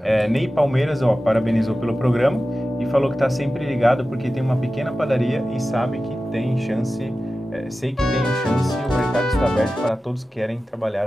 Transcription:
0.05 3.99 B1 medium
0.05 4.00 B3 soft
0.05 3.99 D4 soft
4.03 7.83 A1 medium
4.03 7.79 A3 medium
4.03 7.79 C#4 medium
7.99 8.24 B1 medium
7.99 8.09 B3 medium
7.99 8.09 D4 soft
7.99 8.25 F#4 medium
7.99 8.24 C#5 loud
7.99 kick medium
8.22 8.31 B3 soft
8.22 8.31 D4 soft
8.22 8.46 G4 medium
8.22 8.47 B4 medium
8.22 snare soft
8.33 snare soft
8.44 8.69 F#2 medium
8.44 8.54 B3 medium
8.44 8.54 D4 medium
8.44 8.63 F#4 medium
8.44 8.61 A4 medium
8.44 snare soft
8.56 snare soft
8.61 8.68 F#4 medium
8.61 8.72 A4 medium
8.66 8.76 B3 soft
8.66 8.77 D4 medium
8.66 8.88 E4 medium
8.66 8.89 G4 medium
8.66 snare soft
8.87 9.13 B1 medium
8.87 8.97 B3 medium
8.87 8.98 D4 medium
8.87 9.10 F#4 medium
8.87 9.11 A4 medium
8.87 kick medium
8.87 snare soft
9.01 snare soft
9.13 9.21 B3 medium
9.13 9.21 D4 medium
9.13 9.35 G4 medium
9.13 9.37 B4 medium
9.13 snare soft
9.33 9.68 F#2 medium
9.33 9.43 B3 medium
9.33 9.43 D4 medium
9.33 9.58 F#4 medium
9.33 9.59 A4 medium
9.33 kick medium
9.45 snare soft
9.55 9.64 B3 medium
9.55 9.64 D4 medium
9.55 9.78 E4 medium
9.55 9.78 G4 medium
9.55 snare soft
9.65 snare soft
9.75 9.84 B3 medium
9.75 9.84 D4 medium
9.75 9.89 F#4 medium
9.75 9.89 A4 medium
9.75 snare soft
9.85 snare soft

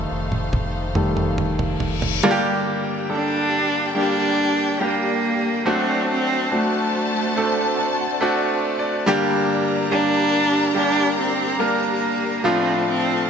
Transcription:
0.00 0.95 D#3 soft
0.00 0.95 G3 soft
0.00 0.96 A3 medium
0.00 2.20 D#4 medium
0.00 2.20 A4 medium
0.00 2.21 C5 medium
0.00 2.20 F5 medium
0.11 0.50 F1 medium
0.32 mid tom medium
0.53 1.77 F1 loud
0.53 kick medium
0.53 mid tom medium
0.53 reverse cymbal medium
0.95 1.34 D#3 soft
0.95 1.34 G3 soft
0.95 1.35 A3 soft
0.95 mid tom medium
1.17 mid tom medium
1.38 mid tom medium
1.59 floor tom medium
1.80 2.21 F1 medium
1.80 floor tom medium
2.02 floor tom medium
2.23 3.49 G2 medium
2.23 3.49 D3 medium
2.23 3.06 G3 loud
2.23 3.06 A#3 loud
2.23 5.63 A#3 medium
2.23 3.06 D4 loud
2.23 2.31 F4 loud
2.23 5.63 G4 medium
2.23 13.30 D5 medium
2.23 5.63 G5 medium
2.31 3.09 G4 loud
3.09 3.91 G3 medium
3.09 3.92 A#3 medium
3.09 3.92 D4 medium
3.09 3.93 D4 loud
3.09 3.92 A4 medium
3.95 4.76 G3 medium
3.95 4.77 A#3 medium
3.95 4.77 D4 medium
3.95 4.85 D4 loud
3.95 4.77 G4 medium
4.80 5.62 G3 medium
4.80 5.62 A#3 medium
4.80 5.71 A#3 loud
4.80 5.62 D4 medium
4.80 5.62 G4 medium
5.66 6.90 F#3 medium
5.66 6.47 A3 loud
5.66 6.47 C4 medium
5.66 6.11 C4 loud
5.66 6.48 D4 loud
5.66 6.48 F#4 loud
5.66 9.03 F#4 medium
5.66 9.03 C5 medium
5.66 9.03 A5 loud
6.12 6.56 C4 loud
6.52 7.32 A3 medium
6.52 8.22 A3 medium
6.52 7.32 C4 medium
6.52 7.32 D4 medium
6.52 7.33 F#4 medium
7.36 8.17 A3 medium
7.36 8.17 C4 medium
7.36 8.17 D4 medium
7.36 8.17 A4 medium
7.79 7.98 A5 medium
8.01 8.20 F#5 medium
8.21 9.01 A3 loud
8.21 9.02 C4 medium
8.21 9.02 D4 medium
8.21 9.02 F#4 loud
8.21 8.74 D5 medium
8.79 9.05 D5 medium
9.05 10.29 G2 medium
9.05 10.29 D3 medium
9.05 9.86 G3 loud
9.05 9.87 A#3 loud
9.05 9.87 D4 loud
9.05 12.40 G4 medium
9.05 9.87 G4 loud
9.05 12.41 A#4 medium
9.05 12.41 A#5 loud
9.91 10.71 G3 medium
9.91 10.71 A#3 medium
9.91 10.71 D4 loud
9.91 10.72 D4 medium
9.91 10.72 G4 medium
10.74 11.55 G3 medium
10.74 11.55 A#3 medium
10.74 11.56 D4 medium
10.74 11.16 D4 loud
10.74 11.56 G4 medium
11.20 11.63 C4 loud
11.59 12.40 G3 medium
11.59 12.40 A#3 medium
11.59 12.48 A#3 loud
11.59 12.40 D4 medium
11.59 12.40 A#4 loud
12.43 13.30 A2 medium
12.43 13.25 F3 loud
12.43 13.25 A3 medium
12.43 12.88 C4 loud
12.43 13.26 D4 medium
12.43 13.30 F4 medium
12.43 13.26 F4 loud
12.43 13.30 A4 medium
12.43 13.30 A5 loud
12.89 13.30 C4 loud

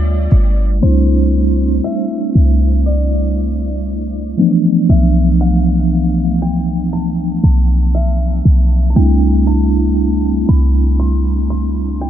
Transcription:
0.00 0.28 D2 loud
0.00 0.27 G3 medium
0.00 0.28 A3 medium
0.00 0.28 B3 medium
0.00 0.28 D4 medium
0.00 0.29 F4 medium
0.00 0.27 D5 medium
0.32 0.80 G1 loud
0.81 1.80 C2 loud
0.81 4.34 G3 medium
0.81 4.34 A3 medium
0.81 4.35 C4 medium
0.81 4.35 D4 medium
0.81 4.36 E4 medium
0.81 1.87 C5 medium
1.84 2.89 E5 loud
2.35 4.34 C2 loud
2.86 4.34 D5 medium
4.37 8.42 E3 medium
4.37 8.41 F3 medium
4.37 8.41 A3 medium
4.37 8.42 B3 medium
4.37 8.42 D4 medium
4.89 7.39 B1 loud
4.89 5.42 E5 medium
5.41 6.45 F5 medium
6.42 6.94 G5 medium
6.93 7.04 A5 medium
7.44 8.41 B1 loud
7.44 7.96 A5 medium
7.95 8.71 E5 medium
8.45 8.94 B1 loud
8.90 8.96 A5 medium
8.95 10.45 C2 loud
8.95 12.10 G3 medium
8.95 12.10 A3 medium
8.95 12.10 C4 medium
8.95 12.10 D4 medium
8.95 12.10 E4 medium
8.95 9.48 G5 medium
9.47 10.52 A5 loud
10.49 12.10 C2 loud
10.49 11.01 B5 loud
11.00 11.49 C6 loud
11.50 11.62 C6 loud
12.01 12.10 G5 loud

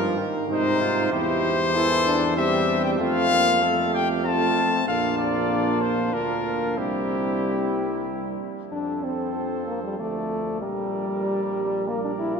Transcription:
0.00 0.21 G2 medium
0.00 0.20 F3 medium
0.00 0.23 D#4 medium
0.00 0.29 F4 medium
0.00 0.21 A#4 loud
0.18 0.52 D#3 medium
0.50 1.14 G#2 medium
0.50 1.48 C3 medium
0.50 0.82 D#4 medium
0.50 1.15 D#4 medium
0.50 1.09 C5 loud
0.81 1.14 F4 medium
1.12 2.99 E2 medium
1.12 1.74 E4 medium
1.12 1.76 G4 medium
1.12 2.35 C5 loud
1.74 2.33 E3 medium
1.74 1.89 E4 medium
1.74 2.38 A4 medium
2.06 2.39 D4 medium
2.37 3.01 G3 medium
2.37 4.24 C4 medium
2.37 2.99 G4 medium
2.37 2.83 E5 loud
2.85 2.92 G5 medium
2.99 4.84 F2 medium
2.99 3.31 A3 medium
2.99 3.64 F4 medium
2.99 3.91 F5 loud
3.31 3.64 A#3 medium
3.63 4.24 A3 medium
3.63 3.96 A4 medium
3.94 4.27 G4 medium
3.94 4.08 G5 loud
4.25 4.86 A3 medium
4.25 4.86 C4 medium
4.25 4.87 F4 medium
4.25 4.86 A5 loud
4.87 6.10 A#1 medium
4.87 6.10 A#3 medium
4.87 6.09 D4 medium
4.87 6.10 F4 medium
4.87 5.18 F5 loud
5.19 5.83 D5 medium
5.82 6.15 C5 medium
6.13 6.77 D2 medium
6.13 6.80 A#3 medium
6.13 6.79 D4 medium
6.13 6.79 F4 medium
6.13 6.79 A#4 medium
6.78 8.37 C2 medium
6.78 8.40 G3 medium
6.78 8.40 C4 medium
6.78 8.40 E4 medium
6.78 8.40 G4 medium
8.72 9.95 F2 soft
8.72 9.95 F3 medium
8.72 9.05 D4 medium
8.72 9.95 A4 soft
8.72 10.01 C5 soft
9.03 9.66 C4 medium
9.67 9.83 A#3 medium
9.83 9.98 G3 medium
9.98 10.64 D2 soft
9.98 10.63 F3 soft
9.98 10.61 A3 medium
9.98 10.63 A4 soft
9.98 10.62 D5 soft
10.61 12.39 A#1 soft
10.61 11.87 G3 soft
10.61 11.89 G3 medium
10.61 11.87 A#4 soft
10.61 11.86 D5 soft
11.88 12.39 G3 soft
11.88 12.03 A#3 medium
11.88 12.39 A#4 soft
11.88 12.39 D5 soft
12.05 12.11 D4 medium
12.19 12.37 E4 medium
12.35 12.39 F4 medium

